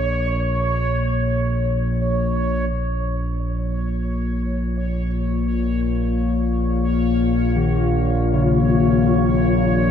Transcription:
0.00 2.70 A#1 medium
0.00 2.71 A#2 medium
0.00 2.69 C#5 medium
2.70 9.90 A#1 medium
2.70 9.90 A#2 medium
2.70 9.90 A#3 medium
2.70 9.90 C#5 medium
3.09 9.90 F4 medium
4.89 9.90 F5 medium
5.90 9.90 C#5 medium
7.56 8.54 D#3 medium
8.34 9.90 C#3 medium

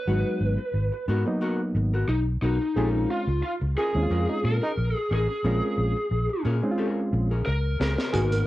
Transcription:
0.00 1.05 B4 medium
0.07 0.22 G#1 loud
0.07 0.57 F#3 medium
0.07 0.57 G#3 medium
0.07 0.39 B3 medium
0.07 0.58 B3 medium
0.07 0.58 D#4 medium
0.07 0.39 F#4 medium
0.40 0.55 G#1 medium
0.58 muted hollow-body jazz guitar stroke soft
0.74 0.89 G#1 medium
0.92 muted hollow-body jazz guitar stroke soft
1.08 1.23 G#2 medium
1.08 1.17 B3 medium
1.08 1.26 B3 medium
1.08 1.18 D#4 loud
1.08 1.25 F#4 medium
1.08 1.25 A#4 medium
1.26 1.91 F#3 medium
1.26 1.91 A#3 medium
1.26 1.92 B3 medium
1.26 1.92 D#4 medium
1.26 muted hollow-body jazz guitar stroke soft
1.41 1.59 B3 medium
1.41 1.60 F#4 medium
1.41 1.60 A#4 loud
1.74 2.03 G#1 medium
1.74 muted hollow-body jazz guitar stroke soft
1.93 2.07 B3 medium
1.93 2.06 F#4 medium
1.93 2.06 A#4 medium
2.08 2.36 B1 medium
2.08 2.18 D#4 medium
2.08 muted hollow-body jazz guitar stroke soft
2.42 2.57 B1 medium
2.42 2.57 B3 medium
2.42 3.10 D#4 medium
2.42 2.57 F#4 medium
2.42 2.58 A#4 medium
2.62 muted hollow-body jazz guitar stroke soft
2.76 3.04 A#1 medium
2.76 3.26 G#3 medium
2.76 3.26 C4 medium
2.76 2.89 C4 medium
2.76 3.26 C#4 medium
2.76 3.27 F4 medium
2.76 2.90 G4 medium
2.76 2.87 G#4 loud
2.76 2.91 A4 medium
2.89 3.08 C#4 medium
2.89 3.08 G#4 medium
2.89 3.08 A#4 medium
3.10 3.21 F4 loud
3.10 3.42 F4 medium
3.27 3.41 C#2 medium
3.27 muted hollow-body jazz guitar stroke soft
3.43 3.52 F4 medium
3.43 3.54 F4 medium
3.61 3.75 C#2 medium
3.61 muted hollow-body jazz guitar stroke soft
3.77 3.86 C#4 medium
3.77 3.95 C#4 medium
3.77 3.87 F4 medium
3.77 4.04 G#4 loud
3.77 4.45 G#4 loud
3.77 3.95 G#4 medium
3.77 3.94 A#4 medium
3.95 4.08 D#2 medium
3.95 4.60 G#3 medium
3.95 4.60 C4 medium
3.95 4.61 C#4 medium
3.95 4.02 E4 medium
3.95 muted hollow-body jazz guitar stroke medium
4.03 4.64 F4 medium
4.10 4.25 F2 medium
4.10 4.29 C#4 medium
4.10 4.25 F4 medium
4.10 4.29 G#4 medium
4.10 4.29 A#4 medium
4.29 4.38 D#4 medium
4.44 4.59 A#2 loud
4.44 4.97 A#4 loud
4.44 muted hollow-body jazz guitar stroke soft
4.62 4.75 C#4 medium
4.62 4.72 D#4 loud
4.62 4.75 G#4 medium
4.62 4.75 A#4 medium
4.77 4.92 A#1 medium
4.96 5.13 G#4 loud
4.96 muted hollow-body jazz guitar stroke soft
5.11 5.26 A1 medium
5.11 5.29 C#4 medium
5.11 5.28 G#4 medium
5.11 6.43 G#4 medium
5.11 5.26 A#4 medium
5.28 muted hollow-body jazz guitar stroke soft
5.44 5.59 A#1 loud
5.44 5.95 G#3 medium
5.44 5.95 C4 medium
5.44 5.76 C#4 medium
5.44 5.95 C#4 medium
5.44 5.96 F4 medium
5.44 5.76 G#4 medium
5.44 5.77 A#4 medium
5.78 5.93 A#1 medium
5.97 muted hollow-body jazz guitar stroke soft
6.11 6.26 A#1 medium
6.29 muted hollow-body jazz guitar stroke soft
6.45 6.60 A#2 loud
6.45 6.64 C#4 medium
6.45 6.54 C#4 medium
6.45 6.55 F4 medium
6.45 6.62 G#4 medium
6.45 6.62 A#4 medium
6.63 7.29 G#3 medium
6.63 7.29 C4 medium
6.63 7.29 C#4 medium
6.63 6.71 D#4 medium
6.63 muted hollow-body jazz guitar stroke soft
6.71 7.33 F4 loud
6.78 7.00 C#4 medium
6.78 7.00 G#4 medium
6.78 7.00 A#4 medium
7.13 7.41 A#1 medium
7.13 muted hollow-body jazz guitar stroke soft
7.31 7.44 C#4 medium
7.31 7.44 G#4 medium
7.31 7.44 A#4 medium
7.46 7.75 C#2 medium
7.46 7.78 A#4 medium
7.46 muted hollow-body jazz guitar stroke soft
7.80 7.95 C#2 medium
7.80 7.94 C#4 medium
7.80 7.95 G#4 medium
7.80 7.95 A#4 medium
7.80 8.46 A#4 medium
7.80 snare medium
7.97 muted hollow-body jazz guitar stroke medium
7.97 snare medium
8.13 8.42 G#1 loud
8.13 8.46 A#3 medium
8.13 8.44 B3 medium
8.13 8.46 B3 medium
8.13 8.46 D#4 medium
8.13 8.45 F#4 medium
8.13 8.46 F#4 medium
8.13 8.24 G#4 loud
8.13 8.45 A#4 medium
8.13 kick loud
8.13 closed hi-hat medium
8.32 closed hi-hat medium

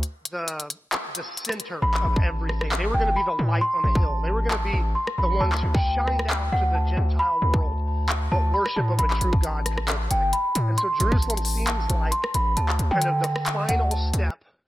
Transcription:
0.03 closed hi-hat medium
0.25 closed hi-hat medium
0.48 closed hi-hat medium
0.60 closed hi-hat soft
0.70 closed hi-hat medium
0.92 clap loud
0.92 closed hi-hat medium
1.15 closed hi-hat medium
1.37 closed hi-hat soft
1.45 closed hi-hat medium
1.49 cross-stick loud
1.49 closed hi-hat medium
1.60 closed hi-hat medium
1.82 2.04 A1 loud
1.82 2.14 B5 medium
1.94 clap medium
2.05 2.91 A1 loud
2.16 2.90 A5 medium
2.16 kick loud
2.49 cross-stick medium
2.61 cross-stick medium
2.72 clap loud
2.94 3.16 G1 loud
2.94 3.14 G5 medium
3.16 3.37 B5 medium
3.39 3.60 A2 loud
3.61 3.93 C6 loud
3.84 4.70 A1 loud
3.95 4.48 A5 medium
3.95 kick loud
4.51 4.93 A5 medium
4.51 clap loud
4.73 4.95 A1 loud
4.95 5.16 C6 medium
5.07 cross-stick medium
5.18 5.39 A1 loud
5.18 5.38 B5 medium
5.40 5.62 D2 loud
5.40 5.73 A5 loud
5.52 clap medium
5.63 6.49 D2 loud
5.75 6.48 G5 medium
5.75 kick loud
6.08 cross-stick medium
6.19 cross-stick medium
6.30 clap loud
6.52 6.95 D2 loud
6.52 6.73 F#5 medium
6.75 6.95 A5 medium
6.97 7.19 D2 loud
7.19 7.52 B5 loud
7.42 8.28 D2 loud
7.54 8.27 A5 medium
7.54 kick loud
8.09 clap loud
8.32 8.53 D2 loud
8.32 8.52 A5 medium
8.54 8.74 B5 medium
8.66 cross-stick medium
8.76 8.98 A2 loud
8.76 8.96 A5 medium
8.99 9.20 A1 loud
8.99 9.31 B5 medium
8.99 closed hi-hat medium
9.11 clap medium
9.21 10.07 A1 loud
9.21 closed hi-hat medium
9.33 10.06 A5 medium
9.33 kick loud
9.43 closed hi-hat medium
9.66 cross-stick medium
9.66 closed hi-hat medium
9.78 cross-stick medium
9.88 clap loud
9.88 closed hi-hat medium
10.11 10.32 G1 loud
10.11 10.31 G5 medium
10.11 closed hi-hat medium
10.33 10.53 B5 medium
10.33 closed hi-hat medium
10.55 10.77 A2 loud
10.55 closed hi-hat medium
10.78 11.10 C6 loud
10.78 closed hi-hat medium
11.00 11.86 A1 loud
11.00 closed hi-hat medium
11.12 11.64 A5 medium
11.12 kick loud
11.22 closed hi-hat medium
11.30 closed hi-hat medium
11.37 closed hi-hat medium
11.45 open hi-hat medium
11.67 12.09 A5 medium
11.67 clap loud
11.67 closed hi-hat medium
11.90 12.11 A1 loud
11.90 closed hi-hat medium
12.11 12.32 C6 medium
12.11 closed hi-hat medium
12.24 cross-stick medium
12.34 12.56 A1 loud
12.34 12.55 B5 medium
12.34 closed hi-hat medium
12.57 12.78 D2 loud
12.57 12.89 A5 medium
12.57 closed hi-hat medium
12.69 clap medium
12.79 12.91 D2 loud
12.79 closed hi-hat medium
12.91 13.66 D3 loud
12.91 13.65 G5 medium
13.02 closed hi-hat medium
13.24 cross-stick medium
13.24 closed hi-hat medium
13.36 cross-stick medium
13.46 clap loud
13.46 closed hi-hat medium
13.69 14.12 D2 loud
13.69 13.89 F#5 medium
13.69 closed hi-hat medium
13.91 14.11 A5 medium
13.91 closed hi-hat medium
14.13 14.30 D2 loud
14.13 closed hi-hat medium

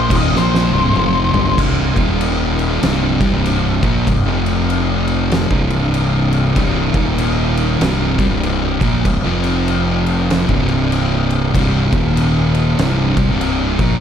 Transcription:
0.00 0.15 C5 loud
0.10 0.33 D#1 loud
0.10 0.33 D#2 loud
0.10 0.32 A#2 loud
0.10 0.34 D#3 loud
0.10 kick loud
0.10 crash loud
0.16 0.35 D#5 loud
0.33 0.69 A#1 medium
0.33 0.71 A#2 loud
0.33 0.71 F3 loud
0.33 0.71 A#3 loud
0.33 1.56 C5 loud
0.33 snare medium
0.55 snare medium
0.71 0.94 C1 loud
0.71 0.94 C2 loud
0.71 0.95 G2 loud
0.71 0.95 C3 loud
0.84 high tom medium
0.95 1.31 F1 loud
0.95 1.32 F2 loud
0.95 1.33 C3 loud
0.95 1.33 F3 loud
0.95 mid tom medium
1.33 1.56 G1 loud
1.33 1.57 G2 medium
1.33 1.58 D3 loud
1.33 1.58 G3 loud
1.33 floor tom loud
1.46 floor tom medium
1.57 1.94 C1 medium
1.57 1.95 C2 loud
1.57 1.95 G2 loud
1.57 1.95 C3 loud
1.57 kick loud
1.57 crash loud
1.57 crash medium
1.95 2.78 D#1 medium
1.95 2.81 D#2 medium
1.95 2.81 A#2 medium
1.95 2.82 D#3 loud
1.95 kick loud
1.95 crash medium
2.21 crash medium
2.59 crash medium
2.82 3.18 C1 medium
2.82 3.19 C2 medium
2.82 3.19 G2 medium
2.82 3.19 C3 loud
2.82 snare loud
2.82 crash medium
3.20 3.32 C2 medium
3.20 3.31 C3 medium
3.20 3.32 G3 medium
3.20 kick loud
3.20 crash medium
3.32 3.79 C1 medium
3.32 3.81 C2 medium
3.32 3.82 G2 medium
3.32 3.82 C3 medium
3.46 crash medium
3.83 4.05 A#1 medium
3.83 4.06 A#2 medium
3.83 4.07 F3 medium
3.83 4.07 A#3 loud
3.83 kick loud
3.83 crash medium
4.07 4.24 C1 medium
4.07 4.26 C2 medium
4.07 4.27 G2 medium
4.07 kick medium
4.07 crash medium
4.25 5.46 F1 medium
4.25 5.49 F2 medium
4.25 5.50 C3 loud
4.25 5.51 F3 loud
4.46 crash medium
4.70 crash medium
5.08 crash medium
5.32 snare loud
5.32 crash medium
5.51 6.52 C1 loud
5.51 6.55 C2 medium
5.51 6.56 G2 medium
5.51 6.56 C3 loud
5.51 kick loud
5.70 crash medium
5.94 crash medium
6.33 crash medium
6.56 6.91 C1 medium
6.56 6.93 C2 loud
6.56 6.93 G2 loud
6.56 6.94 C3 loud
6.56 kick loud
6.56 crash medium
6.94 7.76 D#1 medium
6.94 7.80 D#2 medium
6.94 7.80 A#2 loud
6.94 7.80 D#3 loud
6.94 kick loud
6.94 crash medium
7.18 crash medium
7.57 crash medium
7.80 8.16 C1 medium
7.80 8.17 C2 loud
7.80 8.18 G2 medium
7.80 8.17 C3 loud
7.80 snare loud
7.80 crash medium
8.18 8.30 C2 medium
8.18 8.30 C3 loud
8.18 8.30 G3 loud
8.18 kick loud
8.18 crash medium
8.31 8.77 C1 medium
8.31 8.80 C2 medium
8.31 8.80 G2 medium
8.31 8.80 C3 medium
8.43 crash medium
8.81 9.04 A#1 medium
8.81 9.04 A#2 medium
8.81 9.05 F3 loud
8.81 9.05 A#3 loud
8.81 kick loud
8.81 crash medium
9.05 9.23 C1 medium
9.05 9.24 C2 medium
9.05 9.24 G2 medium
9.05 kick medium
9.05 crash medium
9.24 10.45 F1 medium
9.24 10.48 F2 medium
9.24 10.48 C3 medium
9.24 10.48 F3 loud
9.44 crash medium
9.68 crash medium
10.06 crash medium
10.30 snare loud
10.30 crash medium
10.49 11.51 C1 medium
10.49 11.54 C2 medium
10.49 11.54 G2 medium
10.49 11.54 C3 loud
10.49 kick loud
10.68 crash medium
10.92 crash medium
11.30 crash medium
11.55 11.90 C1 medium
11.55 11.92 C2 loud
11.55 11.92 G2 loud
11.55 11.92 C3 loud
11.55 kick loud
11.55 crash medium
11.92 12.75 D#1 medium
11.92 12.78 D#2 medium
11.92 12.79 A#2 medium
11.92 12.79 D#3 loud
11.92 kick loud
11.92 crash medium
12.17 crash medium
12.55 crash medium
12.79 13.15 C1 medium
12.79 13.16 C2 medium
12.79 13.16 G2 medium
12.79 13.16 C3 loud
12.79 snare loud
12.79 crash medium
13.17 13.28 C2 medium
13.17 13.28 C3 loud
13.17 13.29 G3 loud
13.17 kick loud
13.17 crash medium
13.29 13.76 C1 medium
13.29 13.78 C2 medium
13.29 13.79 G2 medium
13.29 13.79 C3 medium
13.41 crash medium
13.79 14.01 A#1 loud
13.79 14.01 A#2 medium
13.79 14.01 F3 loud
13.79 14.01 A#3 loud
13.79 kick loud
13.79 crash medium

